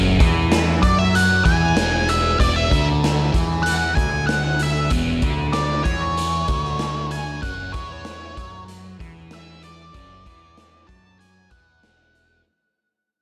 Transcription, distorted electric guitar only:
0.00 0.18 F#2 loud
0.18 0.80 E3 medium
0.81 1.43 F#3 loud
1.44 1.75 E3 loud
1.75 2.37 E2 loud
2.38 2.69 E2 medium
2.70 3.31 D3 medium
3.32 3.95 E3 loud
3.95 4.89 D3 medium
4.90 5.21 E2 loud
5.22 5.84 D3 medium
5.84 6.47 E3 loud
6.48 7.41 D3 loud
7.42 7.73 F#2 loud
7.73 8.35 E3 medium
8.35 8.98 F#3 medium
8.99 9.92 E3 medium
9.93 10.24 F#2 medium
10.25 10.89 E3 medium
10.89 11.50 F#3 medium
11.50 11.81 E3 medium
11.81 12.44 E2 medium

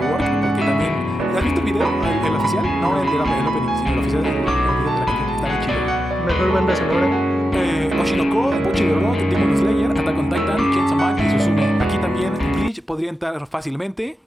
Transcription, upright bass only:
0.00 0.18 E2 medium
0.20 0.79 G#2 medium
0.80 1.16 F#2 medium
1.19 muted upright bass stroke soft
1.41 2.00 E2 medium
2.03 2.62 G#2 medium
2.63 3.23 E2 medium
3.25 3.84 D2 medium
3.87 4.45 C#2 medium
4.47 5.06 B1 medium
5.07 5.67 A1 medium
5.69 6.28 C#2 medium
6.29 6.89 D#2 medium
6.90 7.50 F#2 medium
7.52 8.11 C#2 medium
8.14 8.72 E2 medium
8.74 9.33 F#2 loud
9.35 9.94 C#2 medium
9.96 10.55 E2 medium
10.58 11.17 F#2 medium
11.19 11.77 G#2 loud
11.80 12.15 E2 medium
12.20 muted upright bass stroke soft
12.40 12.68 D2 medium

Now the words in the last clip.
Work, porque también... ¿Has visto el video? ¿El, el oficial? No, No. el del el opening, sino el oficial, el, el oficial de la canción. Está muy chido. Mejor banda sonora. Eh, Oshinoko, Bochi de Rock, Demon Slayer, Attack on Titan, Chainsaw Man y Suzume. Aquí también Bleach podría entrar fácilmente.